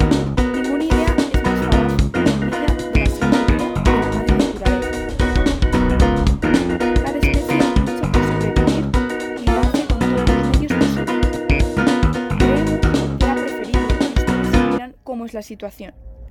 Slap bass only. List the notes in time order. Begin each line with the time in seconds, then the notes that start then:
0.01 D#2
0.12 C#2
1.46 B1
1.61 B1
1.72 C#2
2.15 F2
2.26 C#2
2.80 muted slap bass stroke
2.96 C#3
3.22 C#2
3.32 muted slap bass stroke
3.49 D#2
3.75 F#1
3.86 G#1
4.29 C#2
5.74 B1
5.90 B1
6.00 C#2
6.43 D#2
6.54 F2
7.07 muted slap bass stroke
7.23 C#3
7.51 C#3
7.61 muted slap bass stroke
7.76 C#2
8.03 F#1
8.14 G#1
8.57 D#2
8.68 C#2
10.01 B1
10.16 B1
10.28 C#2
10.70 F2
10.81 C#2
11.34 muted slap bass stroke
11.50 C#3
11.76 C#2
11.87 muted slap bass stroke
12.03 D#2
12.30 F#1
12.40 G#1
12.84 D#2
12.94 C#2
14.28 B1
14.44 B1
14.54 C#2